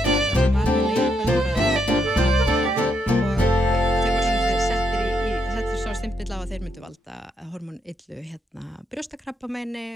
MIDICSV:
0, 0, Header, 1, 5, 480
1, 0, Start_track
1, 0, Key_signature, -1, "major"
1, 0, Tempo, 303337
1, 1027, Time_signature, 3, 2, 24, 8
1, 14053, End_track
2, 0, Start_track
2, 0, Title_t, "Violin"
2, 0, Program_c, 0, 40
2, 111, Note_on_c, 0, 74, 91
2, 537, Note_off_c, 0, 74, 0
2, 587, Note_on_c, 0, 72, 75
2, 703, Note_off_c, 0, 72, 0
2, 851, Note_on_c, 0, 69, 84
2, 2022, Note_on_c, 0, 72, 90
2, 2046, Note_off_c, 0, 69, 0
2, 2484, Note_off_c, 0, 72, 0
2, 2494, Note_on_c, 0, 76, 104
2, 2784, Note_on_c, 0, 74, 82
2, 2808, Note_off_c, 0, 76, 0
2, 4885, Note_off_c, 0, 74, 0
2, 5359, Note_on_c, 0, 77, 83
2, 9434, Note_off_c, 0, 77, 0
2, 14053, End_track
3, 0, Start_track
3, 0, Title_t, "Accordion"
3, 0, Program_c, 1, 21
3, 3238, Note_on_c, 1, 69, 92
3, 3435, Note_on_c, 1, 72, 83
3, 3438, Note_off_c, 1, 69, 0
3, 3791, Note_on_c, 1, 70, 88
3, 3820, Note_off_c, 1, 72, 0
3, 3839, Note_off_c, 1, 70, 0
3, 3889, Note_on_c, 1, 69, 93
3, 4177, Note_on_c, 1, 67, 72
3, 4183, Note_off_c, 1, 69, 0
3, 4378, Note_on_c, 1, 69, 69
3, 4388, Note_off_c, 1, 67, 0
3, 5277, Note_off_c, 1, 69, 0
3, 5344, Note_on_c, 1, 69, 65
3, 9427, Note_off_c, 1, 69, 0
3, 14053, End_track
4, 0, Start_track
4, 0, Title_t, "Steel-string acoustic guitar"
4, 0, Program_c, 2, 25
4, 69, Note_on_c, 2, 50, 72
4, 78, Note_on_c, 2, 53, 69
4, 83, Note_on_c, 2, 58, 76
4, 85, Note_on_c, 2, 62, 86
4, 91, Note_on_c, 2, 67, 82
4, 233, Note_off_c, 2, 50, 0
4, 237, Note_off_c, 2, 53, 0
4, 240, Note_off_c, 2, 58, 0
4, 241, Note_off_c, 2, 62, 0
4, 244, Note_off_c, 2, 67, 0
4, 551, Note_on_c, 2, 53, 74
4, 557, Note_on_c, 2, 48, 75
4, 565, Note_on_c, 2, 65, 76
4, 568, Note_on_c, 2, 67, 89
4, 569, Note_on_c, 2, 58, 78
4, 714, Note_off_c, 2, 53, 0
4, 717, Note_off_c, 2, 48, 0
4, 721, Note_off_c, 2, 65, 0
4, 722, Note_off_c, 2, 67, 0
4, 723, Note_off_c, 2, 58, 0
4, 1036, Note_on_c, 2, 50, 61
4, 1040, Note_on_c, 2, 55, 63
4, 1044, Note_on_c, 2, 62, 72
4, 1047, Note_on_c, 2, 67, 73
4, 1049, Note_on_c, 2, 60, 63
4, 1333, Note_off_c, 2, 50, 0
4, 1336, Note_off_c, 2, 55, 0
4, 1337, Note_off_c, 2, 62, 0
4, 1339, Note_off_c, 2, 67, 0
4, 1340, Note_off_c, 2, 60, 0
4, 1511, Note_on_c, 2, 55, 73
4, 1517, Note_on_c, 2, 50, 71
4, 1523, Note_on_c, 2, 60, 70
4, 1523, Note_on_c, 2, 62, 77
4, 1527, Note_on_c, 2, 67, 80
4, 1674, Note_off_c, 2, 55, 0
4, 1676, Note_off_c, 2, 50, 0
4, 1680, Note_off_c, 2, 60, 0
4, 1680, Note_off_c, 2, 62, 0
4, 1682, Note_off_c, 2, 67, 0
4, 2010, Note_on_c, 2, 48, 79
4, 2017, Note_on_c, 2, 53, 80
4, 2018, Note_on_c, 2, 65, 92
4, 2018, Note_on_c, 2, 67, 79
4, 2020, Note_on_c, 2, 58, 77
4, 2163, Note_off_c, 2, 48, 0
4, 2166, Note_off_c, 2, 53, 0
4, 2167, Note_off_c, 2, 65, 0
4, 2167, Note_off_c, 2, 67, 0
4, 2168, Note_off_c, 2, 58, 0
4, 2481, Note_on_c, 2, 50, 62
4, 2486, Note_on_c, 2, 58, 67
4, 2489, Note_on_c, 2, 53, 62
4, 2495, Note_on_c, 2, 62, 71
4, 2496, Note_on_c, 2, 67, 68
4, 2776, Note_off_c, 2, 50, 0
4, 2778, Note_off_c, 2, 58, 0
4, 2780, Note_off_c, 2, 53, 0
4, 2783, Note_off_c, 2, 62, 0
4, 2783, Note_off_c, 2, 67, 0
4, 2967, Note_on_c, 2, 58, 77
4, 2967, Note_on_c, 2, 62, 78
4, 2968, Note_on_c, 2, 50, 76
4, 2972, Note_on_c, 2, 53, 80
4, 2975, Note_on_c, 2, 67, 82
4, 3121, Note_off_c, 2, 58, 0
4, 3121, Note_off_c, 2, 62, 0
4, 3122, Note_off_c, 2, 50, 0
4, 3124, Note_off_c, 2, 53, 0
4, 3125, Note_off_c, 2, 67, 0
4, 3432, Note_on_c, 2, 53, 82
4, 3433, Note_on_c, 2, 48, 77
4, 3439, Note_on_c, 2, 58, 72
4, 3442, Note_on_c, 2, 65, 81
4, 3444, Note_on_c, 2, 67, 86
4, 3593, Note_off_c, 2, 53, 0
4, 3594, Note_off_c, 2, 48, 0
4, 3597, Note_off_c, 2, 58, 0
4, 3598, Note_off_c, 2, 65, 0
4, 3599, Note_off_c, 2, 67, 0
4, 3911, Note_on_c, 2, 55, 67
4, 3916, Note_on_c, 2, 50, 57
4, 3919, Note_on_c, 2, 60, 63
4, 3920, Note_on_c, 2, 62, 65
4, 3924, Note_on_c, 2, 67, 62
4, 4210, Note_off_c, 2, 55, 0
4, 4213, Note_off_c, 2, 50, 0
4, 4214, Note_off_c, 2, 60, 0
4, 4215, Note_off_c, 2, 62, 0
4, 4217, Note_off_c, 2, 67, 0
4, 4392, Note_on_c, 2, 50, 67
4, 4400, Note_on_c, 2, 60, 80
4, 4405, Note_on_c, 2, 62, 77
4, 4406, Note_on_c, 2, 55, 69
4, 4413, Note_on_c, 2, 67, 74
4, 4553, Note_off_c, 2, 50, 0
4, 4557, Note_off_c, 2, 60, 0
4, 4560, Note_off_c, 2, 55, 0
4, 4560, Note_off_c, 2, 62, 0
4, 4563, Note_off_c, 2, 67, 0
4, 4873, Note_on_c, 2, 48, 64
4, 4883, Note_on_c, 2, 53, 81
4, 4886, Note_on_c, 2, 65, 84
4, 4887, Note_on_c, 2, 67, 75
4, 4889, Note_on_c, 2, 58, 77
4, 5034, Note_off_c, 2, 48, 0
4, 5039, Note_off_c, 2, 53, 0
4, 5040, Note_off_c, 2, 65, 0
4, 5041, Note_off_c, 2, 67, 0
4, 5042, Note_off_c, 2, 58, 0
4, 5349, Note_on_c, 2, 53, 73
4, 5358, Note_on_c, 2, 55, 72
4, 5370, Note_on_c, 2, 60, 82
4, 5377, Note_on_c, 2, 67, 89
4, 5388, Note_on_c, 2, 69, 82
4, 10888, Note_off_c, 2, 53, 0
4, 10897, Note_off_c, 2, 55, 0
4, 10909, Note_off_c, 2, 60, 0
4, 10916, Note_off_c, 2, 67, 0
4, 10926, Note_off_c, 2, 69, 0
4, 14053, End_track
5, 0, Start_track
5, 0, Title_t, "Upright bass"
5, 0, Program_c, 3, 32
5, 0, Note_on_c, 3, 31, 78
5, 347, Note_off_c, 3, 31, 0
5, 521, Note_on_c, 3, 36, 94
5, 915, Note_off_c, 3, 36, 0
5, 1011, Note_on_c, 3, 38, 78
5, 1784, Note_off_c, 3, 38, 0
5, 1968, Note_on_c, 3, 36, 85
5, 2359, Note_off_c, 3, 36, 0
5, 2471, Note_on_c, 3, 31, 77
5, 3236, Note_off_c, 3, 31, 0
5, 3417, Note_on_c, 3, 36, 93
5, 3804, Note_off_c, 3, 36, 0
5, 3896, Note_on_c, 3, 38, 73
5, 4667, Note_off_c, 3, 38, 0
5, 4846, Note_on_c, 3, 36, 86
5, 5237, Note_off_c, 3, 36, 0
5, 5332, Note_on_c, 3, 29, 82
5, 10528, Note_off_c, 3, 29, 0
5, 14053, End_track
0, 0, End_of_file